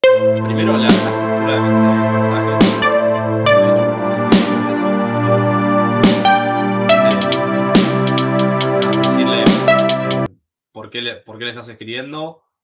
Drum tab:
HH |----------------|----------------|----------------|----------------|
SD |--------o-------|--------o-------|--------o-------|--------o-------|

HH |x-xxx---x--xx-x-|x-xxx---x--xx-x-|
SD |--------o-------|--------o-------|